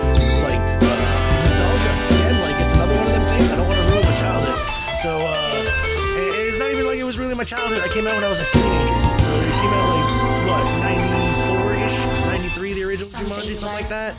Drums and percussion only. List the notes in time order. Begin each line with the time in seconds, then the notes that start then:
0.03 closed hi-hat
0.17 kick, closed hi-hat
0.35 closed hi-hat
0.49 closed hi-hat
0.67 closed hi-hat
0.81 snare, closed hi-hat
0.99 snare, closed hi-hat
1.13 open hi-hat
1.31 kick
1.46 kick, closed hi-hat
1.77 closed hi-hat
2.10 snare, closed hi-hat
2.42 closed hi-hat
2.60 closed hi-hat
2.74 kick, closed hi-hat
2.92 snare, closed hi-hat
3.07 closed hi-hat
3.39 snare, closed hi-hat
3.56 closed hi-hat
3.70 open hi-hat
3.88 kick
4.03 kick, closed hi-hat, crash
4.20 closed hi-hat
8.54 kick, snare, closed hi-hat
8.72 closed hi-hat
8.86 open hi-hat
9.04 kick
9.19 kick, crash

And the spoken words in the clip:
like uh, nostalgia again. Like it's another one of them things. I don't want to ruin my childhood. So, uh, and, and it's not even like it was really my childhood. I came out when I was a teenager, so it came out like what 94 ish, 93, the original Jumanji, something like that.